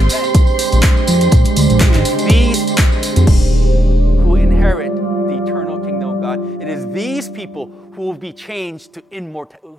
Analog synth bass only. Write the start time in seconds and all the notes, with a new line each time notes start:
0.72 A#1
1.08 F2
1.32 A#1
1.57 D2
1.70 A#1
1.94 G#1
3.16 F2
3.27 D#1